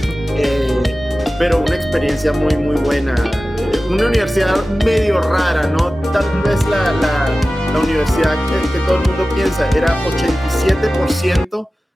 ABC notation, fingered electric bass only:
X:1
M:4/4
L:1/8
Q:"Swing" 1/4=146
K:Ab
V:1 name="Fingered electric bass" clef=bass
A,,,2 B,,,2 C,,2 G,,, _G,,, | F,,,2 G,,,2 A,,,2 C,,2 | F,,,2 A,,,2 B,,,2 F,,, _F,, | E,,2 D,, F,, E,,2 D,, =A,,, |
A,,,2 B,,,2 G,,,2 F,,,2 | C,,2 D,,2 C,,2 G,,,2 | B,,,2 C,,2 =D,,2 F,,2 |]